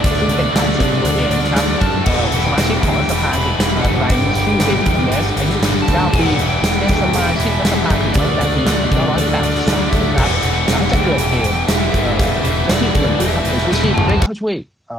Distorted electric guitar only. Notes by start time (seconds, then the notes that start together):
0.04 D3 A3 D4
0.30 D3 A3 D4
0.55 D3 A3 D4
0.80 D3 A3 D4
1.04 D3 A3 D4
1.31 D3 A3 D4
1.56 D3 A3 D4
1.80 D3 A3 D4
2.05 E2 B2 E3
2.33 E2 B2 E3
2.58 E2 B2 E3
2.83 E2 B2 E3
3.10 E2 B2 E3
3.34 E2 B2 E3
3.60 E2 B2 E3
3.85 E2 B2 E3
4.10 G2 D3 G3
4.34 G2 D3 G3
4.60 G2 D3 G3
4.86 G2 D3 G3
5.11 G2 D3 G3
5.36 G2 D3 G3
5.61 G2 D3 G3
5.88 G2 D3 G3
6.12 E2 B2 E3
6.39 E2 B2 E3
6.64 E2 B2 E3
6.89 E2 B2 E3
7.15 E2 B2 E3
7.39 E2 B2 E3
7.65 E2 B2 E3
7.90 E2 B2 E3
8.17 D3 A3 D4
8.42 D3 A3 D4
8.66 D3 A3 D4
8.92 D3 A3 D4
9.17 D3 A3 D4
9.43 D3 A3 D4
9.68 D3 A3 D4
9.93 D3 A3 D4
10.19 E2 B2 E3
10.44 E2 B2 E3
10.69 E2 B2 E3
10.94 E2 B2 E3
11.20 E2 B2 E3
11.45 E2 B2 E3
11.70 E2 B2 E3
11.95 E2 B2 E3
12.20 E2 B2 E3
12.43 E2 B2 E3
12.69 E2 B2 E3
12.95 E2 B2 E3
13.21 E2 B2 E3
13.46 E2 B2 E3
13.71 E2 B2 E3
13.96 E2 B2 E3
14.23 E2 B2 E3